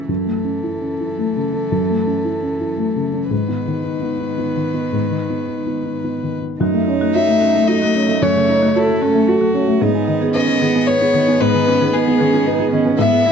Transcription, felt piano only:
0.00 0.12 C#2 soft
0.00 0.12 G#3 soft
0.00 0.12 C#4 soft
0.00 0.12 E4 soft
0.00 0.12 G#4 soft
0.00 0.11 C#6 soft
0.00 0.11 D#6 medium
0.09 1.67 F#2 soft
0.26 0.56 A3 soft
0.44 0.74 C#4 soft
0.63 0.92 E4 soft
0.81 1.11 C#4 soft
1.00 1.29 E4 soft
1.18 1.47 A3 soft
1.36 1.65 C#3 soft
1.54 1.82 C#4 soft
1.72 3.28 F#2 soft
1.90 2.18 A3 soft
2.07 2.35 C#4 soft
2.24 2.53 E4 soft
2.43 2.71 C#4 soft
2.60 2.89 E4 soft
2.78 3.06 A3 soft
2.96 3.24 C#3 soft
3.13 3.31 C#4 soft
3.31 4.88 G#2 soft
3.48 3.77 B3 soft
3.67 3.95 D#3 soft
3.84 4.13 D#4 soft
4.02 4.31 B3 soft
4.20 4.49 D#4 soft
4.38 4.67 B3 soft
4.56 4.85 D#3 soft
4.74 5.04 B3 soft
4.92 6.56 G#2 soft
5.11 5.41 D#3 soft
5.30 5.60 B3 soft
5.48 5.78 D#4 soft
5.67 5.97 B3 soft
5.85 6.15 D#4 soft
6.04 6.34 B3 soft
6.23 6.53 D#3 soft
6.42 6.60 B3 soft
6.60 8.18 F#2 medium
6.74 6.96 A3 medium
6.88 7.09 C#4 medium
7.02 7.23 A3 soft
7.15 7.36 F#4 medium
7.28 7.49 A3 medium
7.41 7.63 C#4 medium
7.55 7.76 A3 medium
7.69 7.90 F#4 medium
7.82 8.03 A3 medium
7.95 8.17 C#4 medium
8.09 8.30 A3 medium
8.22 9.77 F#2 medium
8.36 8.57 C#3 medium
8.49 8.70 C#4 medium
8.62 8.83 A3 medium
8.76 8.96 F#4 medium
8.89 9.09 A3 medium
9.02 9.23 C#4 medium
9.15 9.36 A3 medium
9.28 9.49 F#4 medium
9.41 9.62 A3 medium
9.54 9.76 C#4 medium
9.68 9.81 A3 medium
9.81 11.37 G#2 medium
9.94 10.16 B3 medium
10.08 10.29 D#3 medium
10.21 10.43 B3 medium
10.35 10.56 B4 medium
10.48 10.69 B3 medium
10.62 10.83 D#3 medium
10.75 10.96 B3 medium
10.88 11.09 B4 medium
11.02 11.23 B3 medium
11.14 11.36 D#3 medium
11.28 11.49 B3 medium
11.41 12.95 G#2 medium
11.54 11.75 D#3 medium
11.68 11.88 B3 medium
11.81 12.02 D#3 medium
11.94 12.15 B4 medium
12.08 12.28 B3 medium
12.21 12.41 D#3 medium
12.34 12.54 B3 medium
12.47 12.68 B4 medium
12.60 12.81 B3 medium
12.73 12.94 D#3 medium
12.85 12.99 B3 medium
12.98 13.31 G#2 medium
13.12 13.31 G#3 medium
13.26 13.31 B3 medium

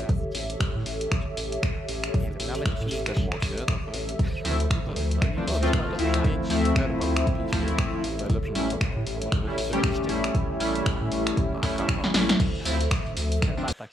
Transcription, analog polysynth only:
4.44 4.56 F3 medium
4.44 4.56 A3 medium
4.44 4.56 C4 medium
4.44 4.56 E4 medium
5.37 5.44 F3 medium
5.37 5.45 A3 medium
5.37 5.45 C4 medium
5.37 5.45 D4 medium
5.62 5.96 F3 loud
5.62 5.96 A3 medium
5.62 5.96 C4 medium
5.62 5.97 F4 loud
5.99 6.47 F3 medium
5.99 6.48 A3 medium
5.99 6.48 C4 medium
5.99 6.48 E4 loud
6.49 7.50 F3 medium
6.49 7.50 A3 medium
6.49 7.50 C4 medium
6.49 7.51 E4 loud
7.52 8.02 F3 loud
7.52 8.03 A3 loud
7.52 8.03 C4 loud
7.52 8.03 E4 loud
8.55 8.66 G3 medium
8.55 8.66 A3 medium
8.55 8.66 C#4 medium
8.55 8.66 E4 medium
9.47 9.55 G3 medium
9.47 9.55 A3 medium
9.47 9.55 C#4 medium
9.47 9.55 E4 medium
9.73 10.06 G3 loud
9.73 10.06 A3 loud
9.73 10.07 C#4 medium
9.73 10.07 G4 loud
10.09 10.58 G3 medium
10.09 10.58 A3 medium
10.09 10.58 C#4 medium
10.09 10.58 E4 loud
10.60 11.60 G3 medium
10.60 11.60 A3 medium
10.60 11.61 C#4 medium
10.60 11.61 E4 loud
11.62 11.74 G3 medium
11.62 11.74 A3 medium
11.62 11.74 C#4 medium
11.62 11.75 E4 loud
11.78 12.11 G3 medium
11.78 12.12 A3 medium
11.78 12.12 C#4 medium
11.78 12.12 E4 loud
12.14 12.31 G3 medium
12.14 12.31 A3 medium
12.14 12.31 C#4 medium
12.14 12.31 E4 medium
12.65 12.76 F3 medium
12.65 12.76 A3 medium
12.65 12.76 C4 medium
12.65 12.77 E4 medium
13.57 13.65 F3 medium
13.57 13.65 A3 medium
13.57 13.65 C4 medium
13.57 13.65 D4 medium

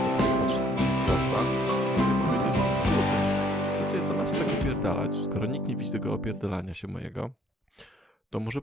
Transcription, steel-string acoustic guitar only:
0.00 0.19 G3 medium
0.00 0.18 C4 medium
0.00 0.18 E4 medium
0.00 0.18 C5 medium
0.19 0.49 C3 medium
0.19 0.47 G3 medium
0.19 0.47 C4 medium
0.19 0.48 E4 medium
0.19 0.48 C5 medium
0.48 0.77 G3 soft
0.48 0.78 C4 soft
0.48 0.78 E4 medium
0.48 0.76 C5 soft
0.78 1.07 C4 soft
0.78 1.08 E4 soft
0.78 1.07 C5 soft
1.07 1.36 C3 medium
1.07 1.37 G3 medium
1.07 1.37 C4 medium
1.07 1.37 E4 medium
1.07 1.35 C5 medium
1.36 1.66 C4 soft
1.36 1.67 E4 soft
1.36 1.66 C5 soft
1.66 1.96 G3 medium
1.66 1.96 C4 medium
1.66 1.96 E4 medium
1.66 1.95 C5 medium
1.96 2.26 C3 medium
1.96 2.24 G3 medium
1.96 2.25 C4 medium
1.96 2.25 E4 medium
1.96 2.25 C5 medium
2.25 2.54 G3 medium
2.25 2.55 C4 medium
2.25 2.55 E4 soft
2.25 2.54 C5 medium
2.55 2.85 C4 soft
2.55 2.85 E4 soft
2.55 2.84 C5 soft
2.80 6.30 G2 medium
2.80 6.33 D3 medium
2.86 6.36 G3 medium
2.86 6.39 B3 medium
2.92 6.42 D4 medium
2.92 6.44 B4 medium

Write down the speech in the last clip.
to powinien patrzeć pracodawca, może sobie powiedzieć, kurde, to w zasadzie zamiast tak opierdalać, skoro nikt nie widzi tego opierdalania się mojego, to może